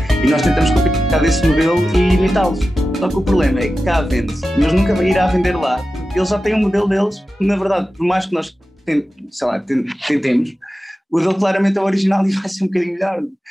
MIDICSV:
0, 0, Header, 1, 8, 480
1, 0, Start_track
1, 0, Tempo, 666223
1, 71, Time_signature, 4, 2, 24, 8
1, 9201, End_track
2, 0, Start_track
2, 0, Title_t, "Lead electric guitar"
2, 0, Program_c, 0, 29
2, 69, Note_on_c, 0, 75, 92
2, 310, Note_on_c, 0, 78, 91
2, 317, Note_off_c, 0, 75, 0
2, 497, Note_off_c, 0, 78, 0
2, 506, Note_on_c, 0, 78, 62
2, 552, Note_off_c, 0, 78, 0
2, 555, Note_on_c, 0, 77, 86
2, 1029, Note_on_c, 0, 75, 93
2, 1047, Note_off_c, 0, 77, 0
2, 1402, Note_on_c, 0, 68, 63
2, 1407, Note_off_c, 0, 75, 0
2, 1729, Note_off_c, 0, 68, 0
2, 3192, Note_on_c, 0, 73, 81
2, 3309, Note_off_c, 0, 73, 0
2, 3325, Note_on_c, 0, 76, 78
2, 3680, Note_on_c, 0, 80, 81
2, 3686, Note_off_c, 0, 76, 0
2, 3922, Note_off_c, 0, 80, 0
2, 3925, Note_on_c, 0, 78, 92
2, 4159, Note_on_c, 0, 82, 97
2, 4165, Note_off_c, 0, 78, 0
2, 4399, Note_on_c, 0, 80, 93
2, 4402, Note_off_c, 0, 82, 0
2, 4642, Note_off_c, 0, 80, 0
2, 4645, Note_on_c, 0, 78, 91
2, 5246, Note_on_c, 0, 71, 66
2, 5262, Note_off_c, 0, 78, 0
2, 5571, Note_off_c, 0, 71, 0
2, 9201, End_track
3, 0, Start_track
3, 0, Title_t, "Overdriven electric guitar"
3, 0, Program_c, 1, 29
3, 84, Note_on_c, 1, 70, 72
3, 301, Note_off_c, 1, 70, 0
3, 329, Note_on_c, 1, 75, 73
3, 499, Note_off_c, 1, 75, 0
3, 508, Note_on_c, 1, 75, 56
3, 550, Note_off_c, 1, 75, 0
3, 555, Note_on_c, 1, 73, 75
3, 1004, Note_off_c, 1, 73, 0
3, 1044, Note_on_c, 1, 70, 84
3, 1378, Note_off_c, 1, 70, 0
3, 1407, Note_on_c, 1, 65, 59
3, 1731, Note_off_c, 1, 65, 0
3, 3200, Note_on_c, 1, 69, 67
3, 3313, Note_off_c, 1, 69, 0
3, 3315, Note_on_c, 1, 73, 69
3, 3645, Note_off_c, 1, 73, 0
3, 3669, Note_on_c, 1, 76, 74
3, 3894, Note_off_c, 1, 76, 0
3, 3923, Note_on_c, 1, 75, 74
3, 4141, Note_off_c, 1, 75, 0
3, 4161, Note_on_c, 1, 78, 80
3, 4380, Note_off_c, 1, 78, 0
3, 4416, Note_on_c, 1, 75, 75
3, 4628, Note_off_c, 1, 75, 0
3, 4647, Note_on_c, 1, 75, 78
3, 5216, Note_off_c, 1, 75, 0
3, 5252, Note_on_c, 1, 68, 60
3, 5575, Note_off_c, 1, 68, 0
3, 9201, End_track
4, 0, Start_track
4, 0, Title_t, "Clean electric guitar"
4, 0, Program_c, 2, 27
4, 196, Note_on_c, 2, 61, 64
4, 404, Note_off_c, 2, 61, 0
4, 435, Note_on_c, 2, 63, 64
4, 644, Note_off_c, 2, 63, 0
4, 790, Note_on_c, 2, 61, 69
4, 998, Note_off_c, 2, 61, 0
4, 1034, Note_on_c, 2, 63, 71
4, 1241, Note_off_c, 2, 63, 0
4, 1513, Note_on_c, 2, 65, 71
4, 1720, Note_off_c, 2, 65, 0
4, 1750, Note_on_c, 2, 66, 69
4, 1958, Note_off_c, 2, 66, 0
4, 2119, Note_on_c, 2, 61, 64
4, 2326, Note_off_c, 2, 61, 0
4, 2358, Note_on_c, 2, 62, 67
4, 2565, Note_off_c, 2, 62, 0
4, 2716, Note_on_c, 2, 61, 68
4, 2922, Note_off_c, 2, 61, 0
4, 2960, Note_on_c, 2, 62, 75
4, 3164, Note_off_c, 2, 62, 0
4, 3436, Note_on_c, 2, 64, 71
4, 3642, Note_off_c, 2, 64, 0
4, 3677, Note_on_c, 2, 66, 71
4, 3882, Note_off_c, 2, 66, 0
4, 4042, Note_on_c, 2, 61, 69
4, 4248, Note_off_c, 2, 61, 0
4, 4282, Note_on_c, 2, 63, 69
4, 4488, Note_off_c, 2, 63, 0
4, 4638, Note_on_c, 2, 61, 64
4, 4843, Note_off_c, 2, 61, 0
4, 4870, Note_on_c, 2, 63, 78
4, 5079, Note_off_c, 2, 63, 0
4, 5353, Note_on_c, 2, 65, 73
4, 5560, Note_off_c, 2, 65, 0
4, 5589, Note_on_c, 2, 66, 69
4, 5798, Note_off_c, 2, 66, 0
4, 5961, Note_on_c, 2, 61, 65
4, 6168, Note_off_c, 2, 61, 0
4, 6201, Note_on_c, 2, 63, 68
4, 6408, Note_off_c, 2, 63, 0
4, 6557, Note_on_c, 2, 61, 64
4, 6763, Note_off_c, 2, 61, 0
4, 6793, Note_on_c, 2, 63, 73
4, 7001, Note_off_c, 2, 63, 0
4, 7271, Note_on_c, 2, 64, 76
4, 7480, Note_off_c, 2, 64, 0
4, 7516, Note_on_c, 2, 66, 68
4, 7722, Note_off_c, 2, 66, 0
4, 9201, End_track
5, 0, Start_track
5, 0, Title_t, "Tine electric piano"
5, 0, Program_c, 3, 4
5, 75, Note_on_c, 3, 58, 67
5, 76, Note_on_c, 3, 54, 66
5, 78, Note_on_c, 3, 61, 63
5, 78, Note_on_c, 3, 63, 63
5, 79, Note_on_c, 3, 68, 78
5, 334, Note_off_c, 3, 58, 0
5, 335, Note_off_c, 3, 54, 0
5, 335, Note_off_c, 3, 61, 0
5, 336, Note_off_c, 3, 63, 0
5, 336, Note_off_c, 3, 68, 0
5, 440, Note_on_c, 3, 61, 68
5, 440, Note_on_c, 3, 63, 61
5, 441, Note_on_c, 3, 54, 72
5, 441, Note_on_c, 3, 58, 61
5, 442, Note_on_c, 3, 66, 77
5, 1131, Note_off_c, 3, 63, 0
5, 1132, Note_off_c, 3, 54, 0
5, 1132, Note_off_c, 3, 58, 0
5, 1132, Note_off_c, 3, 61, 0
5, 1132, Note_off_c, 3, 66, 0
5, 1634, Note_on_c, 3, 58, 61
5, 1636, Note_on_c, 3, 54, 72
5, 1639, Note_on_c, 3, 61, 65
5, 1639, Note_on_c, 3, 68, 78
5, 1641, Note_on_c, 3, 63, 62
5, 1895, Note_off_c, 3, 58, 0
5, 1896, Note_off_c, 3, 54, 0
5, 1897, Note_off_c, 3, 61, 0
5, 1897, Note_off_c, 3, 68, 0
5, 1898, Note_off_c, 3, 63, 0
5, 1991, Note_on_c, 3, 59, 75
5, 1991, Note_on_c, 3, 62, 83
5, 1992, Note_on_c, 3, 54, 85
5, 1995, Note_on_c, 3, 64, 78
5, 1996, Note_on_c, 3, 69, 89
5, 2252, Note_off_c, 3, 59, 0
5, 2252, Note_off_c, 3, 62, 0
5, 2253, Note_off_c, 3, 54, 0
5, 2254, Note_off_c, 3, 64, 0
5, 2255, Note_off_c, 3, 69, 0
5, 2349, Note_on_c, 3, 54, 79
5, 2353, Note_on_c, 3, 59, 76
5, 2354, Note_on_c, 3, 64, 78
5, 2355, Note_on_c, 3, 71, 88
5, 2356, Note_on_c, 3, 62, 78
5, 3046, Note_off_c, 3, 54, 0
5, 3048, Note_off_c, 3, 59, 0
5, 3048, Note_off_c, 3, 64, 0
5, 3049, Note_off_c, 3, 71, 0
5, 3050, Note_off_c, 3, 62, 0
5, 3548, Note_on_c, 3, 62, 66
5, 3551, Note_on_c, 3, 59, 62
5, 3551, Note_on_c, 3, 64, 65
5, 3552, Note_on_c, 3, 54, 69
5, 3553, Note_on_c, 3, 69, 76
5, 3812, Note_off_c, 3, 62, 0
5, 3813, Note_off_c, 3, 59, 0
5, 3813, Note_off_c, 3, 64, 0
5, 3814, Note_off_c, 3, 54, 0
5, 3814, Note_off_c, 3, 69, 0
5, 3911, Note_on_c, 3, 54, 74
5, 3912, Note_on_c, 3, 61, 67
5, 3913, Note_on_c, 3, 59, 67
5, 3913, Note_on_c, 3, 63, 68
5, 3916, Note_on_c, 3, 68, 81
5, 4173, Note_off_c, 3, 54, 0
5, 4173, Note_off_c, 3, 61, 0
5, 4174, Note_off_c, 3, 59, 0
5, 4174, Note_off_c, 3, 63, 0
5, 4175, Note_off_c, 3, 68, 0
5, 4272, Note_on_c, 3, 54, 69
5, 4272, Note_on_c, 3, 59, 66
5, 4276, Note_on_c, 3, 61, 66
5, 4276, Note_on_c, 3, 66, 78
5, 4277, Note_on_c, 3, 63, 68
5, 4968, Note_off_c, 3, 54, 0
5, 4968, Note_off_c, 3, 59, 0
5, 4970, Note_off_c, 3, 61, 0
5, 4970, Note_off_c, 3, 63, 0
5, 4970, Note_off_c, 3, 66, 0
5, 5474, Note_on_c, 3, 54, 70
5, 5475, Note_on_c, 3, 61, 63
5, 5477, Note_on_c, 3, 59, 69
5, 5477, Note_on_c, 3, 68, 79
5, 5478, Note_on_c, 3, 63, 65
5, 5735, Note_off_c, 3, 54, 0
5, 5736, Note_off_c, 3, 61, 0
5, 5737, Note_off_c, 3, 59, 0
5, 5737, Note_off_c, 3, 63, 0
5, 5737, Note_off_c, 3, 68, 0
5, 5830, Note_on_c, 3, 54, 81
5, 5830, Note_on_c, 3, 59, 83
5, 5830, Note_on_c, 3, 61, 83
5, 5830, Note_on_c, 3, 64, 85
5, 5833, Note_on_c, 3, 69, 99
5, 6092, Note_off_c, 3, 54, 0
5, 6092, Note_off_c, 3, 59, 0
5, 6092, Note_off_c, 3, 64, 0
5, 6093, Note_off_c, 3, 61, 0
5, 6094, Note_off_c, 3, 69, 0
5, 6194, Note_on_c, 3, 54, 81
5, 6195, Note_on_c, 3, 59, 78
5, 6195, Note_on_c, 3, 61, 76
5, 6197, Note_on_c, 3, 64, 80
5, 6200, Note_on_c, 3, 69, 94
5, 6548, Note_on_c, 3, 75, 64
5, 6667, Note_off_c, 3, 75, 0
5, 6672, Note_on_c, 3, 76, 60
5, 6781, Note_off_c, 3, 76, 0
5, 6786, Note_on_c, 3, 78, 65
5, 6889, Note_off_c, 3, 54, 0
5, 6890, Note_off_c, 3, 59, 0
5, 6890, Note_off_c, 3, 61, 0
5, 6891, Note_off_c, 3, 64, 0
5, 6892, Note_off_c, 3, 69, 0
5, 6906, Note_off_c, 3, 78, 0
5, 6914, Note_on_c, 3, 76, 66
5, 7022, Note_off_c, 3, 76, 0
5, 7030, Note_on_c, 3, 80, 64
5, 7148, Note_off_c, 3, 80, 0
5, 7159, Note_on_c, 3, 78, 60
5, 7265, Note_off_c, 3, 78, 0
5, 7265, Note_on_c, 3, 81, 65
5, 7388, Note_on_c, 3, 54, 78
5, 7389, Note_on_c, 3, 59, 80
5, 7390, Note_on_c, 3, 61, 74
5, 7390, Note_on_c, 3, 64, 76
5, 7393, Note_on_c, 3, 71, 88
5, 7491, Note_off_c, 3, 81, 0
5, 7505, Note_on_c, 3, 83, 62
5, 7652, Note_off_c, 3, 54, 0
5, 7653, Note_off_c, 3, 59, 0
5, 7654, Note_off_c, 3, 61, 0
5, 7654, Note_off_c, 3, 64, 0
5, 7655, Note_off_c, 3, 71, 0
5, 7732, Note_off_c, 3, 83, 0
5, 9201, End_track
6, 0, Start_track
6, 0, Title_t, "Fretless electric bass"
6, 0, Program_c, 4, 35
6, 70, Note_on_c, 4, 32, 87
6, 183, Note_off_c, 4, 32, 0
6, 315, Note_on_c, 4, 32, 74
6, 640, Note_off_c, 4, 32, 0
6, 679, Note_on_c, 4, 32, 70
6, 780, Note_off_c, 4, 32, 0
6, 793, Note_on_c, 4, 32, 82
6, 904, Note_off_c, 4, 32, 0
6, 1032, Note_on_c, 4, 30, 87
6, 1144, Note_off_c, 4, 30, 0
6, 1272, Note_on_c, 4, 44, 77
6, 1384, Note_off_c, 4, 44, 0
6, 1515, Note_on_c, 4, 30, 88
6, 1942, Note_off_c, 4, 30, 0
6, 1994, Note_on_c, 4, 28, 96
6, 2105, Note_off_c, 4, 28, 0
6, 2231, Note_on_c, 4, 28, 84
6, 2557, Note_off_c, 4, 28, 0
6, 2597, Note_on_c, 4, 28, 86
6, 2706, Note_off_c, 4, 28, 0
6, 2706, Note_on_c, 4, 32, 80
6, 2821, Note_off_c, 4, 32, 0
6, 2956, Note_on_c, 4, 28, 95
6, 3168, Note_off_c, 4, 28, 0
6, 3194, Note_on_c, 4, 40, 76
6, 3305, Note_off_c, 4, 40, 0
6, 3439, Note_on_c, 4, 28, 81
6, 3650, Note_off_c, 4, 28, 0
6, 3679, Note_on_c, 4, 28, 73
6, 3788, Note_off_c, 4, 28, 0
6, 3919, Note_on_c, 4, 37, 86
6, 4028, Note_off_c, 4, 37, 0
6, 4154, Note_on_c, 4, 37, 82
6, 4479, Note_off_c, 4, 37, 0
6, 4521, Note_on_c, 4, 37, 78
6, 4621, Note_off_c, 4, 37, 0
6, 4640, Note_on_c, 4, 37, 82
6, 4749, Note_off_c, 4, 37, 0
6, 4880, Note_on_c, 4, 35, 84
6, 4988, Note_off_c, 4, 35, 0
6, 5119, Note_on_c, 4, 49, 81
6, 5228, Note_off_c, 4, 49, 0
6, 5357, Note_on_c, 4, 35, 92
6, 5783, Note_off_c, 4, 35, 0
6, 5838, Note_on_c, 4, 35, 97
6, 5948, Note_off_c, 4, 35, 0
6, 6074, Note_on_c, 4, 35, 82
6, 6400, Note_off_c, 4, 35, 0
6, 6442, Note_on_c, 4, 35, 82
6, 6557, Note_off_c, 4, 35, 0
6, 6557, Note_on_c, 4, 39, 81
6, 6667, Note_off_c, 4, 39, 0
6, 6793, Note_on_c, 4, 35, 93
6, 7007, Note_off_c, 4, 35, 0
6, 7036, Note_on_c, 4, 47, 81
6, 7147, Note_off_c, 4, 47, 0
6, 7272, Note_on_c, 4, 35, 77
6, 7486, Note_off_c, 4, 35, 0
6, 7516, Note_on_c, 4, 35, 72
6, 7627, Note_off_c, 4, 35, 0
6, 9201, End_track
7, 0, Start_track
7, 0, Title_t, "Muted fretless electric bass strokes"
7, 2114, Note_on_c, 9, 29, 33
7, 2186, Note_off_c, 9, 29, 0
7, 3323, Note_on_c, 9, 29, 34
7, 3395, Note_off_c, 9, 29, 0
7, 7159, Note_on_c, 9, 29, 33
7, 7231, Note_off_c, 9, 29, 0
7, 7647, Note_on_c, 9, 29, 35
7, 7719, Note_off_c, 9, 29, 0
7, 9201, End_track
8, 0, Start_track
8, 0, Title_t, "Drums"
8, 70, Note_on_c, 9, 42, 76
8, 72, Note_on_c, 9, 36, 76
8, 142, Note_off_c, 9, 42, 0
8, 144, Note_off_c, 9, 36, 0
8, 195, Note_on_c, 9, 42, 40
8, 197, Note_on_c, 9, 37, 83
8, 267, Note_off_c, 9, 42, 0
8, 269, Note_off_c, 9, 37, 0
8, 310, Note_on_c, 9, 42, 60
8, 382, Note_off_c, 9, 42, 0
8, 438, Note_on_c, 9, 36, 71
8, 438, Note_on_c, 9, 42, 36
8, 440, Note_on_c, 9, 37, 72
8, 510, Note_off_c, 9, 36, 0
8, 510, Note_off_c, 9, 42, 0
8, 512, Note_off_c, 9, 37, 0
8, 550, Note_on_c, 9, 42, 80
8, 551, Note_on_c, 9, 36, 96
8, 622, Note_off_c, 9, 42, 0
8, 623, Note_off_c, 9, 36, 0
8, 675, Note_on_c, 9, 42, 35
8, 677, Note_on_c, 9, 37, 75
8, 747, Note_off_c, 9, 42, 0
8, 749, Note_off_c, 9, 37, 0
8, 790, Note_on_c, 9, 42, 60
8, 862, Note_off_c, 9, 42, 0
8, 918, Note_on_c, 9, 36, 75
8, 918, Note_on_c, 9, 42, 34
8, 920, Note_on_c, 9, 37, 75
8, 990, Note_off_c, 9, 36, 0
8, 990, Note_off_c, 9, 42, 0
8, 992, Note_off_c, 9, 37, 0
8, 1031, Note_on_c, 9, 42, 74
8, 1033, Note_on_c, 9, 36, 79
8, 1103, Note_off_c, 9, 42, 0
8, 1105, Note_off_c, 9, 36, 0
8, 1157, Note_on_c, 9, 42, 34
8, 1159, Note_on_c, 9, 37, 83
8, 1229, Note_off_c, 9, 42, 0
8, 1232, Note_off_c, 9, 37, 0
8, 1273, Note_on_c, 9, 42, 54
8, 1345, Note_off_c, 9, 42, 0
8, 1399, Note_on_c, 9, 36, 78
8, 1401, Note_on_c, 9, 37, 79
8, 1472, Note_off_c, 9, 36, 0
8, 1473, Note_off_c, 9, 37, 0
8, 1514, Note_on_c, 9, 36, 105
8, 1518, Note_on_c, 9, 42, 75
8, 1586, Note_off_c, 9, 36, 0
8, 1590, Note_off_c, 9, 42, 0
8, 1643, Note_on_c, 9, 37, 75
8, 1716, Note_off_c, 9, 37, 0
8, 1757, Note_on_c, 9, 42, 55
8, 1829, Note_off_c, 9, 42, 0
8, 1879, Note_on_c, 9, 36, 74
8, 1882, Note_on_c, 9, 42, 34
8, 1884, Note_on_c, 9, 37, 76
8, 1951, Note_off_c, 9, 36, 0
8, 1954, Note_off_c, 9, 42, 0
8, 1956, Note_off_c, 9, 37, 0
8, 1994, Note_on_c, 9, 36, 75
8, 1997, Note_on_c, 9, 42, 67
8, 2066, Note_off_c, 9, 36, 0
8, 2069, Note_off_c, 9, 42, 0
8, 2121, Note_on_c, 9, 42, 37
8, 2123, Note_on_c, 9, 37, 83
8, 2193, Note_off_c, 9, 42, 0
8, 2195, Note_off_c, 9, 37, 0
8, 2236, Note_on_c, 9, 42, 56
8, 2308, Note_off_c, 9, 42, 0
8, 2357, Note_on_c, 9, 42, 31
8, 2358, Note_on_c, 9, 36, 70
8, 2359, Note_on_c, 9, 37, 72
8, 2429, Note_off_c, 9, 42, 0
8, 2430, Note_off_c, 9, 36, 0
8, 2431, Note_off_c, 9, 37, 0
8, 2470, Note_on_c, 9, 42, 73
8, 2471, Note_on_c, 9, 36, 92
8, 2542, Note_off_c, 9, 42, 0
8, 2543, Note_off_c, 9, 36, 0
8, 2599, Note_on_c, 9, 42, 32
8, 2601, Note_on_c, 9, 37, 74
8, 2671, Note_off_c, 9, 42, 0
8, 2673, Note_off_c, 9, 37, 0
8, 2713, Note_on_c, 9, 42, 56
8, 2785, Note_off_c, 9, 42, 0
8, 2840, Note_on_c, 9, 36, 74
8, 2840, Note_on_c, 9, 42, 34
8, 2842, Note_on_c, 9, 37, 78
8, 2912, Note_off_c, 9, 36, 0
8, 2912, Note_off_c, 9, 42, 0
8, 2914, Note_off_c, 9, 37, 0
8, 2956, Note_on_c, 9, 36, 75
8, 2957, Note_on_c, 9, 42, 72
8, 3028, Note_off_c, 9, 36, 0
8, 3029, Note_off_c, 9, 42, 0
8, 3087, Note_on_c, 9, 37, 83
8, 3159, Note_off_c, 9, 37, 0
8, 3203, Note_on_c, 9, 42, 56
8, 3275, Note_off_c, 9, 42, 0
8, 3323, Note_on_c, 9, 36, 81
8, 3330, Note_on_c, 9, 37, 79
8, 3395, Note_off_c, 9, 36, 0
8, 3402, Note_off_c, 9, 37, 0
8, 3437, Note_on_c, 9, 36, 103
8, 3442, Note_on_c, 9, 42, 77
8, 3510, Note_off_c, 9, 36, 0
8, 3514, Note_off_c, 9, 42, 0
8, 3570, Note_on_c, 9, 42, 37
8, 3572, Note_on_c, 9, 37, 72
8, 3642, Note_off_c, 9, 42, 0
8, 3644, Note_off_c, 9, 37, 0
8, 3685, Note_on_c, 9, 42, 59
8, 3757, Note_off_c, 9, 42, 0
8, 3804, Note_on_c, 9, 36, 76
8, 3813, Note_on_c, 9, 37, 75
8, 3876, Note_off_c, 9, 36, 0
8, 3885, Note_off_c, 9, 37, 0
8, 3918, Note_on_c, 9, 36, 73
8, 3924, Note_on_c, 9, 42, 83
8, 3990, Note_off_c, 9, 36, 0
8, 3996, Note_off_c, 9, 42, 0
8, 4052, Note_on_c, 9, 42, 39
8, 4054, Note_on_c, 9, 37, 81
8, 4124, Note_off_c, 9, 42, 0
8, 4126, Note_off_c, 9, 37, 0
8, 4162, Note_on_c, 9, 42, 58
8, 4234, Note_off_c, 9, 42, 0
8, 4284, Note_on_c, 9, 36, 72
8, 4287, Note_on_c, 9, 42, 36
8, 4289, Note_on_c, 9, 37, 70
8, 4356, Note_off_c, 9, 36, 0
8, 4359, Note_off_c, 9, 42, 0
8, 4361, Note_off_c, 9, 37, 0
8, 4397, Note_on_c, 9, 36, 96
8, 4398, Note_on_c, 9, 42, 72
8, 4469, Note_off_c, 9, 36, 0
8, 4470, Note_off_c, 9, 42, 0
8, 4526, Note_on_c, 9, 42, 35
8, 4529, Note_on_c, 9, 37, 75
8, 4598, Note_off_c, 9, 42, 0
8, 4601, Note_off_c, 9, 37, 0
8, 4640, Note_on_c, 9, 42, 58
8, 4712, Note_off_c, 9, 42, 0
8, 4763, Note_on_c, 9, 36, 71
8, 4769, Note_on_c, 9, 42, 36
8, 4771, Note_on_c, 9, 37, 74
8, 4835, Note_off_c, 9, 36, 0
8, 4841, Note_off_c, 9, 42, 0
8, 4843, Note_off_c, 9, 37, 0
8, 4878, Note_on_c, 9, 36, 79
8, 4883, Note_on_c, 9, 42, 83
8, 4950, Note_off_c, 9, 36, 0
8, 4955, Note_off_c, 9, 42, 0
8, 5007, Note_on_c, 9, 42, 37
8, 5009, Note_on_c, 9, 37, 75
8, 5079, Note_off_c, 9, 42, 0
8, 5081, Note_off_c, 9, 37, 0
8, 5122, Note_on_c, 9, 42, 55
8, 5194, Note_off_c, 9, 42, 0
8, 5243, Note_on_c, 9, 36, 75
8, 5246, Note_on_c, 9, 37, 80
8, 5315, Note_off_c, 9, 36, 0
8, 5318, Note_off_c, 9, 37, 0
8, 5355, Note_on_c, 9, 42, 79
8, 5356, Note_on_c, 9, 36, 107
8, 5427, Note_off_c, 9, 42, 0
8, 5428, Note_off_c, 9, 36, 0
8, 5486, Note_on_c, 9, 37, 77
8, 5558, Note_off_c, 9, 37, 0
8, 5597, Note_on_c, 9, 42, 50
8, 5669, Note_off_c, 9, 42, 0
8, 5723, Note_on_c, 9, 36, 77
8, 5727, Note_on_c, 9, 42, 33
8, 5729, Note_on_c, 9, 37, 77
8, 5795, Note_off_c, 9, 36, 0
8, 5799, Note_off_c, 9, 42, 0
8, 5801, Note_off_c, 9, 37, 0
8, 5837, Note_on_c, 9, 36, 80
8, 5843, Note_on_c, 9, 38, 55
8, 5909, Note_off_c, 9, 36, 0
8, 5915, Note_off_c, 9, 38, 0
8, 5970, Note_on_c, 9, 38, 47
8, 6042, Note_off_c, 9, 38, 0
8, 6206, Note_on_c, 9, 38, 50
8, 6278, Note_off_c, 9, 38, 0
8, 6316, Note_on_c, 9, 36, 97
8, 6321, Note_on_c, 9, 38, 61
8, 6388, Note_off_c, 9, 36, 0
8, 6393, Note_off_c, 9, 38, 0
8, 6559, Note_on_c, 9, 38, 70
8, 6631, Note_off_c, 9, 38, 0
8, 6681, Note_on_c, 9, 38, 53
8, 6753, Note_off_c, 9, 38, 0
8, 6794, Note_on_c, 9, 36, 79
8, 6866, Note_off_c, 9, 36, 0
8, 6924, Note_on_c, 9, 38, 64
8, 6996, Note_off_c, 9, 38, 0
8, 7035, Note_on_c, 9, 38, 80
8, 7107, Note_off_c, 9, 38, 0
8, 7273, Note_on_c, 9, 36, 109
8, 7275, Note_on_c, 9, 38, 84
8, 7346, Note_off_c, 9, 36, 0
8, 7347, Note_off_c, 9, 38, 0
8, 7404, Note_on_c, 9, 38, 75
8, 7476, Note_off_c, 9, 38, 0
8, 7516, Note_on_c, 9, 38, 82
8, 7588, Note_off_c, 9, 38, 0
8, 7640, Note_on_c, 9, 38, 73
8, 7712, Note_off_c, 9, 38, 0
8, 9201, End_track
0, 0, End_of_file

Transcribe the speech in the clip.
E nós tentamos copiar desse modelo e imitá-los. Só que o problema é que cá vende, mas nunca irá vender lá, porque eles já têm um modelo deles, na verdade, por mais que nós sei lá, tentemos, o dele claramente é o original e vai ser um bocadinho melhor.